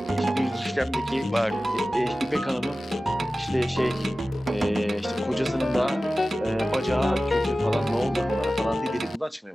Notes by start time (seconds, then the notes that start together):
0.09 G2 F5, high bongo, low bongo, high conga, low timbale, short guiro
0.18 low timbale
0.23 G#5, high conga, short guiro
0.27 low timbale
0.37 A3 A#3 F4 G5, high bongo, high conga, high timbale, long guiro, claves
0.51 F5, high bongo, high conga
0.65 high bongo, high conga, high timbale, short guiro
0.79 D2, high bongo, high conga, short guiro
0.94 A#5, high bongo, high conga, low conga, high timbale, long guiro, claves
1.07 A3 A#3 F4, high bongo, high conga, high timbale
1.22 G#1, high bongo, low bongo, high conga, short guiro
1.36 high conga, high timbale, short guiro, claves
1.50 A#3 B3 F#4 G#5, high bongo, high conga, long guiro
1.64 B5, high bongo, high conga, high timbale
1.78 A#5, high bongo, high conga, high timbale, short guiro, claves
1.92 C#2 G#5, high bongo, short guiro
2.06 B3 D#4 F4, high bongo, high conga, high timbale, long guiro
2.21 C#2, high bongo, high conga, high timbale, claves
2.35 D#2 D#6, high bongo, low bongo, high conga, short guiro
2.49 high conga, high timbale, short guiro
2.63 G3 C4 F4, high bongo, high conga, high timbale, long guiro, claves
2.77 high bongo, high conga
2.91 G5, high bongo, high conga, high timbale, short guiro
3.05 A#1 G3 C4 F4 A#5, high bongo, high conga, short guiro
3.19 A5, high bongo, high conga, low conga, high timbale, long guiro, claves
3.34 G5, high bongo, high conga, high timbale
3.48 F1, high bongo, low bongo, high conga, short guiro
3.62 high timbale, short guiro, claves
3.76 G3 A3 D#4 C6, high bongo, high conga, long guiro
3.90 high bongo, high conga, high timbale
4.04 high bongo, high conga, high timbale, short guiro, claves
4.18 C2, high bongo, high timbale, short guiro
4.32 high bongo, high conga, long guiro
4.46 high bongo, high conga, low timbale, claves
4.60 F2, low bongo, high conga, low timbale, short guiro
4.75 low bongo, high conga, low timbale, short guiro
4.89 high bongo, high conga, high timbale, long guiro, claves
5.03 A3 A#3 A4 C5, high bongo, high conga
5.17 C4, high bongo, high conga, high timbale, short guiro
5.31 C2 A3 D#4 A4 C5, high conga, short guiro
5.45 F3 E4 F4 F5, high bongo, high conga, low conga, high timbale, long guiro, claves
5.60 A3 D4 A4 C5, high bongo, high conga, high timbale
5.74 D#2 F4, high bongo, low bongo, high conga, low timbale, short guiro
5.88 D#3 D#4 E4 D#5, high conga, high timbale, short guiro, claves
6.02 D#3 D#4 D#5, high bongo, high conga, long guiro
6.17 F#4, high bongo, high conga, high timbale
6.31 F#3 F#4 A#4, high bongo, high conga, high timbale, short guiro, claves
6.45 G#1, high bongo, short guiro
6.59 D#3 D#4 G#4 D#5, high bongo, high conga, high timbale, long guiro
6.73 A#1 F#3 F#4 G#4, high bongo, high conga, high timbale, claves
6.87 C#2, high bongo, low bongo, high conga, short guiro
7.02 C#3 C#4 F#4 C#5, high conga, high timbale, short guiro
7.16 G#4, high bongo, high timbale, long guiro, claves
7.30 F3 F4 G#4 A#4, high bongo, high conga
7.44 G#4, high bongo, high conga, high timbale, short guiro
7.58 G#1 F3 F4 G#4, high bongo, high conga, short guiro
7.73 C#3 C#4 G4 C#5, high bongo, high conga, low conga, high timbale, long guiro, claves
7.87 F3 F4 G#4, high bongo, high conga, high timbale
8.01 C2, high bongo, low bongo, high conga, short guiro
8.15 C3 C4 F4 C5, high timbale, short guiro, claves
8.29 C3 C4 A4 C5, high bongo, high conga, long guiro
8.44 A#4, high bongo, high conga, high timbale
8.58 D#3 D#4 G4 A4, high bongo, high conga, high timbale, short guiro, claves
8.72 F2, high bongo, short guiro
8.86 C3 C4 C5, high bongo, high conga, high timbale, long guiro
9.00 D#3 D#4 F4, high bongo, high conga, high timbale, claves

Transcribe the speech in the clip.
ki bilgi işlemdeki Bak e, e, İpek Hanım'ın işte şey e, işte kocasının da e, bacağı kötü falan ne oldu bunlara falan diye dedikodular çıkmaya